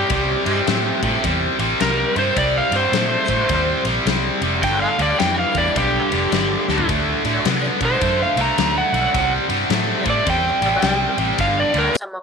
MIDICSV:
0, 0, Header, 1, 5, 480
1, 0, Start_track
1, 0, Tempo, 564440
1, 90, Time_signature, 4, 2, 24, 8
1, 10177, End_track
2, 0, Start_track
2, 0, Title_t, "Electric slide guitar"
2, 0, Program_c, 0, 29
2, 0, Note_on_c, 0, 67, 90
2, 1179, Note_off_c, 0, 67, 0
2, 1544, Note_on_c, 0, 70, 99
2, 1851, Note_off_c, 0, 70, 0
2, 1860, Note_on_c, 0, 72, 96
2, 2013, Note_off_c, 0, 72, 0
2, 2021, Note_on_c, 0, 74, 88
2, 2174, Note_off_c, 0, 74, 0
2, 2188, Note_on_c, 0, 77, 89
2, 2338, Note_off_c, 0, 77, 0
2, 2345, Note_on_c, 0, 72, 91
2, 3273, Note_off_c, 0, 72, 0
2, 3944, Note_on_c, 0, 79, 106
2, 4097, Note_off_c, 0, 79, 0
2, 4100, Note_on_c, 0, 77, 79
2, 4254, Note_off_c, 0, 77, 0
2, 4265, Note_on_c, 0, 74, 84
2, 4410, Note_on_c, 0, 79, 84
2, 4417, Note_off_c, 0, 74, 0
2, 4569, Note_off_c, 0, 79, 0
2, 4585, Note_on_c, 0, 77, 78
2, 4737, Note_off_c, 0, 77, 0
2, 4742, Note_on_c, 0, 74, 87
2, 4895, Note_off_c, 0, 74, 0
2, 4911, Note_on_c, 0, 67, 93
2, 5835, Note_off_c, 0, 67, 0
2, 6675, Note_on_c, 0, 72, 91
2, 6975, Note_off_c, 0, 72, 0
2, 6993, Note_on_c, 0, 77, 86
2, 7139, Note_off_c, 0, 77, 0
2, 7153, Note_on_c, 0, 82, 101
2, 7454, Note_off_c, 0, 82, 0
2, 7464, Note_on_c, 0, 78, 101
2, 7924, Note_off_c, 0, 78, 0
2, 8586, Note_on_c, 0, 74, 101
2, 8734, Note_off_c, 0, 74, 0
2, 8756, Note_on_c, 0, 79, 107
2, 9674, Note_off_c, 0, 79, 0
2, 9700, Note_on_c, 0, 77, 91
2, 9850, Note_off_c, 0, 77, 0
2, 9862, Note_on_c, 0, 74, 91
2, 10011, Note_off_c, 0, 74, 0
2, 10021, Note_on_c, 0, 70, 91
2, 10170, Note_off_c, 0, 70, 0
2, 10177, End_track
3, 0, Start_track
3, 0, Title_t, "Distorted electric guitar"
3, 0, Program_c, 1, 30
3, 93, Note_on_c, 1, 48, 73
3, 95, Note_on_c, 1, 55, 85
3, 363, Note_off_c, 1, 48, 0
3, 365, Note_off_c, 1, 55, 0
3, 390, Note_on_c, 1, 48, 63
3, 394, Note_on_c, 1, 55, 71
3, 553, Note_off_c, 1, 48, 0
3, 555, Note_off_c, 1, 55, 0
3, 574, Note_on_c, 1, 48, 76
3, 576, Note_on_c, 1, 57, 80
3, 845, Note_off_c, 1, 48, 0
3, 846, Note_off_c, 1, 57, 0
3, 881, Note_on_c, 1, 48, 73
3, 882, Note_on_c, 1, 57, 78
3, 1039, Note_off_c, 1, 48, 0
3, 1040, Note_off_c, 1, 57, 0
3, 1062, Note_on_c, 1, 48, 81
3, 1064, Note_on_c, 1, 55, 97
3, 1330, Note_off_c, 1, 48, 0
3, 1331, Note_off_c, 1, 55, 0
3, 1360, Note_on_c, 1, 48, 68
3, 1365, Note_on_c, 1, 55, 85
3, 1519, Note_off_c, 1, 48, 0
3, 1522, Note_off_c, 1, 55, 0
3, 1536, Note_on_c, 1, 48, 70
3, 1538, Note_on_c, 1, 55, 82
3, 1807, Note_off_c, 1, 48, 0
3, 1808, Note_off_c, 1, 55, 0
3, 1837, Note_on_c, 1, 48, 74
3, 1845, Note_on_c, 1, 55, 80
3, 1998, Note_off_c, 1, 48, 0
3, 2002, Note_off_c, 1, 55, 0
3, 2022, Note_on_c, 1, 48, 70
3, 2024, Note_on_c, 1, 55, 84
3, 2290, Note_off_c, 1, 48, 0
3, 2291, Note_off_c, 1, 55, 0
3, 2323, Note_on_c, 1, 48, 71
3, 2325, Note_on_c, 1, 55, 78
3, 2481, Note_off_c, 1, 48, 0
3, 2483, Note_off_c, 1, 55, 0
3, 2510, Note_on_c, 1, 48, 74
3, 2511, Note_on_c, 1, 57, 76
3, 2775, Note_off_c, 1, 48, 0
3, 2775, Note_off_c, 1, 57, 0
3, 2799, Note_on_c, 1, 48, 79
3, 2805, Note_on_c, 1, 57, 85
3, 2960, Note_off_c, 1, 48, 0
3, 2963, Note_off_c, 1, 57, 0
3, 2981, Note_on_c, 1, 48, 87
3, 2983, Note_on_c, 1, 55, 85
3, 3250, Note_off_c, 1, 48, 0
3, 3251, Note_off_c, 1, 55, 0
3, 3287, Note_on_c, 1, 48, 66
3, 3287, Note_on_c, 1, 55, 94
3, 3444, Note_off_c, 1, 48, 0
3, 3444, Note_off_c, 1, 55, 0
3, 3469, Note_on_c, 1, 48, 80
3, 3469, Note_on_c, 1, 55, 98
3, 3734, Note_off_c, 1, 48, 0
3, 3734, Note_off_c, 1, 55, 0
3, 3766, Note_on_c, 1, 48, 69
3, 3770, Note_on_c, 1, 55, 83
3, 3924, Note_off_c, 1, 48, 0
3, 3926, Note_off_c, 1, 55, 0
3, 3943, Note_on_c, 1, 43, 76
3, 3952, Note_on_c, 1, 50, 81
3, 4212, Note_off_c, 1, 43, 0
3, 4216, Note_off_c, 1, 50, 0
3, 4244, Note_on_c, 1, 43, 67
3, 4248, Note_on_c, 1, 50, 78
3, 4403, Note_off_c, 1, 43, 0
3, 4405, Note_off_c, 1, 50, 0
3, 4423, Note_on_c, 1, 43, 72
3, 4428, Note_on_c, 1, 52, 69
3, 4691, Note_off_c, 1, 43, 0
3, 4694, Note_off_c, 1, 52, 0
3, 4731, Note_on_c, 1, 43, 71
3, 4737, Note_on_c, 1, 52, 78
3, 4886, Note_off_c, 1, 43, 0
3, 4889, Note_off_c, 1, 52, 0
3, 4907, Note_on_c, 1, 43, 85
3, 4915, Note_on_c, 1, 50, 86
3, 5173, Note_off_c, 1, 43, 0
3, 5177, Note_off_c, 1, 50, 0
3, 5205, Note_on_c, 1, 43, 66
3, 5213, Note_on_c, 1, 50, 75
3, 5363, Note_off_c, 1, 43, 0
3, 5367, Note_off_c, 1, 50, 0
3, 5393, Note_on_c, 1, 43, 68
3, 5396, Note_on_c, 1, 50, 82
3, 5656, Note_off_c, 1, 43, 0
3, 5657, Note_off_c, 1, 50, 0
3, 5694, Note_on_c, 1, 43, 74
3, 5701, Note_on_c, 1, 50, 78
3, 5847, Note_off_c, 1, 43, 0
3, 5850, Note_off_c, 1, 50, 0
3, 5869, Note_on_c, 1, 50, 76
3, 5871, Note_on_c, 1, 57, 74
3, 6134, Note_off_c, 1, 50, 0
3, 6134, Note_off_c, 1, 57, 0
3, 6169, Note_on_c, 1, 50, 71
3, 6176, Note_on_c, 1, 57, 72
3, 6324, Note_off_c, 1, 50, 0
3, 6328, Note_off_c, 1, 57, 0
3, 6349, Note_on_c, 1, 50, 68
3, 6353, Note_on_c, 1, 59, 77
3, 6613, Note_off_c, 1, 50, 0
3, 6615, Note_off_c, 1, 59, 0
3, 6653, Note_on_c, 1, 50, 65
3, 6655, Note_on_c, 1, 59, 78
3, 6805, Note_off_c, 1, 50, 0
3, 6807, Note_off_c, 1, 59, 0
3, 6825, Note_on_c, 1, 50, 88
3, 6831, Note_on_c, 1, 57, 92
3, 7091, Note_off_c, 1, 50, 0
3, 7093, Note_off_c, 1, 57, 0
3, 7124, Note_on_c, 1, 57, 85
3, 7126, Note_on_c, 1, 50, 79
3, 7281, Note_off_c, 1, 50, 0
3, 7281, Note_off_c, 1, 57, 0
3, 7296, Note_on_c, 1, 50, 76
3, 7305, Note_on_c, 1, 57, 99
3, 7566, Note_off_c, 1, 50, 0
3, 7570, Note_off_c, 1, 57, 0
3, 7600, Note_on_c, 1, 50, 74
3, 7608, Note_on_c, 1, 57, 79
3, 7758, Note_off_c, 1, 50, 0
3, 7762, Note_off_c, 1, 57, 0
3, 7776, Note_on_c, 1, 48, 78
3, 7777, Note_on_c, 1, 55, 79
3, 8045, Note_off_c, 1, 48, 0
3, 8046, Note_off_c, 1, 55, 0
3, 8074, Note_on_c, 1, 48, 71
3, 8077, Note_on_c, 1, 55, 79
3, 8235, Note_off_c, 1, 48, 0
3, 8236, Note_off_c, 1, 55, 0
3, 8251, Note_on_c, 1, 48, 73
3, 8256, Note_on_c, 1, 57, 84
3, 8522, Note_off_c, 1, 48, 0
3, 8525, Note_off_c, 1, 57, 0
3, 8551, Note_on_c, 1, 48, 70
3, 8554, Note_on_c, 1, 57, 79
3, 8713, Note_off_c, 1, 48, 0
3, 8714, Note_off_c, 1, 57, 0
3, 8726, Note_on_c, 1, 48, 80
3, 8728, Note_on_c, 1, 55, 88
3, 8999, Note_off_c, 1, 48, 0
3, 9000, Note_off_c, 1, 55, 0
3, 9032, Note_on_c, 1, 48, 69
3, 9035, Note_on_c, 1, 55, 79
3, 9193, Note_off_c, 1, 48, 0
3, 9194, Note_off_c, 1, 55, 0
3, 9209, Note_on_c, 1, 48, 85
3, 9214, Note_on_c, 1, 55, 88
3, 9480, Note_off_c, 1, 48, 0
3, 9483, Note_off_c, 1, 55, 0
3, 9510, Note_on_c, 1, 48, 79
3, 9511, Note_on_c, 1, 55, 81
3, 9671, Note_off_c, 1, 48, 0
3, 9672, Note_off_c, 1, 55, 0
3, 9683, Note_on_c, 1, 43, 81
3, 9685, Note_on_c, 1, 50, 87
3, 9957, Note_off_c, 1, 43, 0
3, 9958, Note_off_c, 1, 50, 0
3, 9984, Note_on_c, 1, 43, 68
3, 9988, Note_on_c, 1, 50, 87
3, 10148, Note_off_c, 1, 43, 0
3, 10150, Note_off_c, 1, 50, 0
3, 10177, End_track
4, 0, Start_track
4, 0, Title_t, "Fingered electric bass"
4, 0, Program_c, 2, 33
4, 87, Note_on_c, 2, 36, 91
4, 283, Note_off_c, 2, 36, 0
4, 391, Note_on_c, 2, 43, 85
4, 507, Note_off_c, 2, 43, 0
4, 576, Note_on_c, 2, 45, 95
4, 769, Note_off_c, 2, 45, 0
4, 873, Note_on_c, 2, 45, 81
4, 989, Note_off_c, 2, 45, 0
4, 1052, Note_on_c, 2, 40, 84
4, 1247, Note_off_c, 2, 40, 0
4, 1352, Note_on_c, 2, 33, 73
4, 1468, Note_off_c, 2, 33, 0
4, 1534, Note_on_c, 2, 36, 86
4, 1728, Note_off_c, 2, 36, 0
4, 1835, Note_on_c, 2, 43, 90
4, 1951, Note_off_c, 2, 43, 0
4, 2012, Note_on_c, 2, 36, 96
4, 2208, Note_off_c, 2, 36, 0
4, 2308, Note_on_c, 2, 43, 86
4, 2427, Note_off_c, 2, 43, 0
4, 2484, Note_on_c, 2, 46, 89
4, 2682, Note_off_c, 2, 46, 0
4, 2796, Note_on_c, 2, 45, 92
4, 2912, Note_off_c, 2, 45, 0
4, 2975, Note_on_c, 2, 39, 90
4, 3170, Note_off_c, 2, 39, 0
4, 3273, Note_on_c, 2, 34, 69
4, 3390, Note_off_c, 2, 34, 0
4, 3449, Note_on_c, 2, 36, 88
4, 3646, Note_off_c, 2, 36, 0
4, 3752, Note_on_c, 2, 29, 90
4, 3936, Note_off_c, 2, 29, 0
4, 3936, Note_on_c, 2, 31, 92
4, 4130, Note_off_c, 2, 31, 0
4, 4240, Note_on_c, 2, 38, 90
4, 4355, Note_off_c, 2, 38, 0
4, 4427, Note_on_c, 2, 41, 87
4, 4618, Note_off_c, 2, 41, 0
4, 4719, Note_on_c, 2, 40, 74
4, 4834, Note_off_c, 2, 40, 0
4, 4897, Note_on_c, 2, 35, 85
4, 5091, Note_off_c, 2, 35, 0
4, 5208, Note_on_c, 2, 29, 83
4, 5320, Note_off_c, 2, 29, 0
4, 5374, Note_on_c, 2, 31, 85
4, 5569, Note_off_c, 2, 31, 0
4, 5682, Note_on_c, 2, 38, 82
4, 5796, Note_off_c, 2, 38, 0
4, 5862, Note_on_c, 2, 38, 87
4, 6053, Note_off_c, 2, 38, 0
4, 6162, Note_on_c, 2, 45, 85
4, 6276, Note_off_c, 2, 45, 0
4, 6340, Note_on_c, 2, 48, 101
4, 6532, Note_off_c, 2, 48, 0
4, 6636, Note_on_c, 2, 47, 84
4, 6751, Note_off_c, 2, 47, 0
4, 6819, Note_on_c, 2, 42, 77
4, 7011, Note_off_c, 2, 42, 0
4, 7110, Note_on_c, 2, 36, 71
4, 7227, Note_off_c, 2, 36, 0
4, 7296, Note_on_c, 2, 38, 93
4, 7489, Note_off_c, 2, 38, 0
4, 7590, Note_on_c, 2, 35, 92
4, 7706, Note_off_c, 2, 35, 0
4, 7777, Note_on_c, 2, 36, 99
4, 7969, Note_off_c, 2, 36, 0
4, 8073, Note_on_c, 2, 43, 85
4, 8189, Note_off_c, 2, 43, 0
4, 8246, Note_on_c, 2, 45, 104
4, 8442, Note_off_c, 2, 45, 0
4, 8549, Note_on_c, 2, 45, 94
4, 8665, Note_off_c, 2, 45, 0
4, 8732, Note_on_c, 2, 40, 89
4, 8925, Note_off_c, 2, 40, 0
4, 9028, Note_on_c, 2, 33, 69
4, 9145, Note_off_c, 2, 33, 0
4, 9204, Note_on_c, 2, 36, 89
4, 9399, Note_off_c, 2, 36, 0
4, 9502, Note_on_c, 2, 33, 91
4, 9620, Note_off_c, 2, 33, 0
4, 9683, Note_on_c, 2, 31, 89
4, 9879, Note_off_c, 2, 31, 0
4, 9985, Note_on_c, 2, 38, 84
4, 10102, Note_off_c, 2, 38, 0
4, 10177, End_track
5, 0, Start_track
5, 0, Title_t, "Drums"
5, 82, Note_on_c, 9, 51, 84
5, 87, Note_on_c, 9, 36, 118
5, 167, Note_off_c, 9, 51, 0
5, 172, Note_off_c, 9, 36, 0
5, 393, Note_on_c, 9, 51, 62
5, 478, Note_off_c, 9, 51, 0
5, 572, Note_on_c, 9, 51, 80
5, 577, Note_on_c, 9, 38, 110
5, 657, Note_off_c, 9, 51, 0
5, 662, Note_off_c, 9, 38, 0
5, 873, Note_on_c, 9, 36, 87
5, 874, Note_on_c, 9, 51, 69
5, 958, Note_off_c, 9, 36, 0
5, 959, Note_off_c, 9, 51, 0
5, 1054, Note_on_c, 9, 36, 103
5, 1057, Note_on_c, 9, 51, 82
5, 1139, Note_off_c, 9, 36, 0
5, 1142, Note_off_c, 9, 51, 0
5, 1355, Note_on_c, 9, 51, 69
5, 1440, Note_off_c, 9, 51, 0
5, 1534, Note_on_c, 9, 51, 82
5, 1539, Note_on_c, 9, 38, 100
5, 1619, Note_off_c, 9, 51, 0
5, 1624, Note_off_c, 9, 38, 0
5, 1838, Note_on_c, 9, 51, 66
5, 1923, Note_off_c, 9, 51, 0
5, 2011, Note_on_c, 9, 51, 89
5, 2013, Note_on_c, 9, 36, 112
5, 2096, Note_off_c, 9, 51, 0
5, 2098, Note_off_c, 9, 36, 0
5, 2312, Note_on_c, 9, 51, 69
5, 2397, Note_off_c, 9, 51, 0
5, 2494, Note_on_c, 9, 51, 85
5, 2499, Note_on_c, 9, 38, 99
5, 2579, Note_off_c, 9, 51, 0
5, 2584, Note_off_c, 9, 38, 0
5, 2791, Note_on_c, 9, 51, 72
5, 2794, Note_on_c, 9, 36, 82
5, 2876, Note_off_c, 9, 51, 0
5, 2879, Note_off_c, 9, 36, 0
5, 2969, Note_on_c, 9, 51, 91
5, 2973, Note_on_c, 9, 36, 96
5, 3054, Note_off_c, 9, 51, 0
5, 3058, Note_off_c, 9, 36, 0
5, 3273, Note_on_c, 9, 51, 69
5, 3358, Note_off_c, 9, 51, 0
5, 3458, Note_on_c, 9, 51, 83
5, 3463, Note_on_c, 9, 38, 98
5, 3543, Note_off_c, 9, 51, 0
5, 3548, Note_off_c, 9, 38, 0
5, 3756, Note_on_c, 9, 51, 63
5, 3841, Note_off_c, 9, 51, 0
5, 3936, Note_on_c, 9, 51, 87
5, 3938, Note_on_c, 9, 36, 99
5, 4021, Note_off_c, 9, 51, 0
5, 4023, Note_off_c, 9, 36, 0
5, 4245, Note_on_c, 9, 51, 63
5, 4330, Note_off_c, 9, 51, 0
5, 4419, Note_on_c, 9, 51, 77
5, 4424, Note_on_c, 9, 38, 102
5, 4504, Note_off_c, 9, 51, 0
5, 4509, Note_off_c, 9, 38, 0
5, 4717, Note_on_c, 9, 51, 62
5, 4719, Note_on_c, 9, 36, 76
5, 4802, Note_off_c, 9, 51, 0
5, 4805, Note_off_c, 9, 36, 0
5, 4898, Note_on_c, 9, 51, 83
5, 4900, Note_on_c, 9, 36, 104
5, 4983, Note_off_c, 9, 51, 0
5, 4985, Note_off_c, 9, 36, 0
5, 5202, Note_on_c, 9, 51, 66
5, 5287, Note_off_c, 9, 51, 0
5, 5376, Note_on_c, 9, 51, 84
5, 5381, Note_on_c, 9, 38, 91
5, 5461, Note_off_c, 9, 51, 0
5, 5466, Note_off_c, 9, 38, 0
5, 5686, Note_on_c, 9, 38, 60
5, 5764, Note_on_c, 9, 43, 77
5, 5771, Note_off_c, 9, 38, 0
5, 5849, Note_off_c, 9, 43, 0
5, 5858, Note_on_c, 9, 51, 89
5, 5860, Note_on_c, 9, 36, 107
5, 5943, Note_off_c, 9, 51, 0
5, 5945, Note_off_c, 9, 36, 0
5, 6162, Note_on_c, 9, 51, 67
5, 6247, Note_off_c, 9, 51, 0
5, 6338, Note_on_c, 9, 51, 102
5, 6343, Note_on_c, 9, 38, 109
5, 6423, Note_off_c, 9, 51, 0
5, 6428, Note_off_c, 9, 38, 0
5, 6638, Note_on_c, 9, 51, 70
5, 6639, Note_on_c, 9, 36, 82
5, 6723, Note_off_c, 9, 51, 0
5, 6724, Note_off_c, 9, 36, 0
5, 6814, Note_on_c, 9, 51, 81
5, 6818, Note_on_c, 9, 36, 103
5, 6899, Note_off_c, 9, 51, 0
5, 6903, Note_off_c, 9, 36, 0
5, 7119, Note_on_c, 9, 51, 77
5, 7204, Note_off_c, 9, 51, 0
5, 7297, Note_on_c, 9, 51, 82
5, 7302, Note_on_c, 9, 38, 109
5, 7382, Note_off_c, 9, 51, 0
5, 7387, Note_off_c, 9, 38, 0
5, 7602, Note_on_c, 9, 51, 64
5, 7687, Note_off_c, 9, 51, 0
5, 7776, Note_on_c, 9, 36, 114
5, 7777, Note_on_c, 9, 51, 90
5, 7861, Note_off_c, 9, 36, 0
5, 7862, Note_off_c, 9, 51, 0
5, 8075, Note_on_c, 9, 51, 71
5, 8160, Note_off_c, 9, 51, 0
5, 8250, Note_on_c, 9, 51, 86
5, 8255, Note_on_c, 9, 38, 105
5, 8335, Note_off_c, 9, 51, 0
5, 8340, Note_off_c, 9, 38, 0
5, 8551, Note_on_c, 9, 51, 69
5, 8552, Note_on_c, 9, 36, 84
5, 8636, Note_off_c, 9, 51, 0
5, 8637, Note_off_c, 9, 36, 0
5, 8730, Note_on_c, 9, 51, 80
5, 8731, Note_on_c, 9, 36, 107
5, 8815, Note_off_c, 9, 51, 0
5, 8816, Note_off_c, 9, 36, 0
5, 9031, Note_on_c, 9, 51, 62
5, 9116, Note_off_c, 9, 51, 0
5, 9203, Note_on_c, 9, 51, 78
5, 9208, Note_on_c, 9, 38, 106
5, 9288, Note_off_c, 9, 51, 0
5, 9293, Note_off_c, 9, 38, 0
5, 9506, Note_on_c, 9, 51, 64
5, 9591, Note_off_c, 9, 51, 0
5, 9680, Note_on_c, 9, 51, 85
5, 9684, Note_on_c, 9, 36, 104
5, 9765, Note_off_c, 9, 51, 0
5, 9769, Note_off_c, 9, 36, 0
5, 9983, Note_on_c, 9, 51, 64
5, 10068, Note_off_c, 9, 51, 0
5, 10177, End_track
0, 0, End_of_file